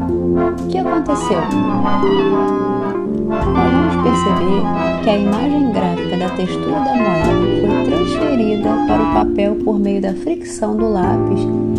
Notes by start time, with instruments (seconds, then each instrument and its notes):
0.12 tuba F2
0.35 accordion A3 C4 F4
0.60 tuba F2
0.84 accordion A3 C4 F4
1.07 tuba E2, trombone G#3, violin G#5
1.21 trombone B3, violin B5
1.32 accordion G#3 B3 E4, trombone A3, violin A5
1.59 tuba B1
1.68 trombone G#3, violin G#5
1.75 trombone F3
1.81 trombone G#3, accordion G#3 B3 D4, violin C6
2.05 tuba E2, trombone B3, violin B5
2.09 trombone A3
2.14 trombone B3
2.19 trombone A3, violin A5
2.31 accordion G#3 B3 E4, trombone G#3, violin G#5
2.57 tuba B1
2.79 accordion G#3 B3 E4
3.05 tuba D2
3.29 accordion A3 D4 F4, trombone A3, violin A5
3.43 violin C6
3.54 tuba A1, trombone D4, violin D6
3.67 violin C6
3.78 accordion A3 D4 F4
3.90 violin D6
4.01 tuba E2, trombone C4, violin C6
4.14 violin B5
4.26 tuba B1, accordion G#3 B3 E4
4.39 trombone C4, violin C6
4.50 tuba D2, trombone B3, violin B5
4.62 trombone G#3, violin G#5
4.74 tuba E2, accordion G#3 B3 E4, violin E5
4.99 tuba E2, violin C5
5.24 accordion G#3 B3 E4
5.37 violin B4
5.48 tuba B1, violin G#4
5.72 accordion G#3 B3 D4, violin A4
5.97 tuba E2, violin B4
6.21 accordion G#3 B3 E4, violin C5
6.46 tuba E2, violin D5
6.69 accordion G#3 B3 E4, violin G#5
6.94 tuba D2, violin E5
7.19 accordion A3 D4 F4
7.30 violin D5
7.42 tuba E2, violin B4
7.66 accordion A3 D4 E4, violin C5
7.90 tuba F2, violin D5
8.14 accordion A3 C4 F4, violin E5
8.38 tuba C2, violin F5
8.63 accordion A3 C4 G#4, violin G#5
8.88 tuba E2, trombone E3, violin E5
9.12 accordion G#3 B3 E4